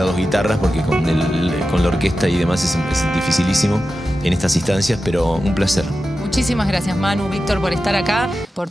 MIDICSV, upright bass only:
0, 0, Header, 1, 2, 480
1, 0, Start_track
1, 0, Key_signature, -1, "minor"
1, 0, Tempo, 570342
1, 57, Time_signature, 4, 2, 24, 8
1, 7112, End_track
2, 0, Start_track
2, 0, Title_t, "Upright bass"
2, 0, Program_c, 0, 32
2, 52, Note_on_c, 0, 38, 107
2, 461, Note_off_c, 0, 38, 0
2, 537, Note_on_c, 0, 38, 76
2, 739, Note_off_c, 0, 38, 0
2, 876, Note_on_c, 0, 38, 89
2, 985, Note_off_c, 0, 38, 0
2, 1014, Note_on_c, 0, 38, 84
2, 1319, Note_off_c, 0, 38, 0
2, 1349, Note_on_c, 0, 38, 101
2, 1461, Note_off_c, 0, 38, 0
2, 1488, Note_on_c, 0, 33, 101
2, 1592, Note_off_c, 0, 33, 0
2, 1612, Note_on_c, 0, 45, 86
2, 1717, Note_off_c, 0, 45, 0
2, 1722, Note_on_c, 0, 42, 85
2, 1827, Note_off_c, 0, 42, 0
2, 1832, Note_on_c, 0, 38, 90
2, 1949, Note_off_c, 0, 38, 0
2, 1972, Note_on_c, 0, 38, 84
2, 2278, Note_off_c, 0, 38, 0
2, 2317, Note_on_c, 0, 33, 88
2, 2426, Note_off_c, 0, 33, 0
2, 2448, Note_on_c, 0, 33, 69
2, 2858, Note_off_c, 0, 33, 0
2, 2935, Note_on_c, 0, 38, 84
2, 3240, Note_off_c, 0, 38, 0
2, 3277, Note_on_c, 0, 33, 77
2, 3386, Note_off_c, 0, 33, 0
2, 3414, Note_on_c, 0, 38, 86
2, 3720, Note_off_c, 0, 38, 0
2, 3760, Note_on_c, 0, 34, 73
2, 3867, Note_off_c, 0, 34, 0
2, 3896, Note_on_c, 0, 33, 99
2, 4201, Note_off_c, 0, 33, 0
2, 4241, Note_on_c, 0, 40, 86
2, 4349, Note_off_c, 0, 40, 0
2, 4376, Note_on_c, 0, 40, 71
2, 4784, Note_off_c, 0, 40, 0
2, 4857, Note_on_c, 0, 38, 79
2, 5162, Note_off_c, 0, 38, 0
2, 5201, Note_on_c, 0, 33, 69
2, 5309, Note_off_c, 0, 33, 0
2, 5343, Note_on_c, 0, 38, 91
2, 5646, Note_off_c, 0, 38, 0
2, 5685, Note_on_c, 0, 33, 78
2, 5792, Note_off_c, 0, 33, 0
2, 5815, Note_on_c, 0, 31, 83
2, 6123, Note_off_c, 0, 31, 0
2, 6163, Note_on_c, 0, 38, 85
2, 6272, Note_off_c, 0, 38, 0
2, 6299, Note_on_c, 0, 38, 74
2, 6707, Note_off_c, 0, 38, 0
2, 6785, Note_on_c, 0, 31, 78
2, 7089, Note_off_c, 0, 31, 0
2, 7112, End_track
0, 0, End_of_file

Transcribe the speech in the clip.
a dos guitarras porque con, el, con la orquesta y demás es, es dificilísimo en estas instancias, pero un placer. Muchísimas gracias Manu, Víctor, por estar acá, por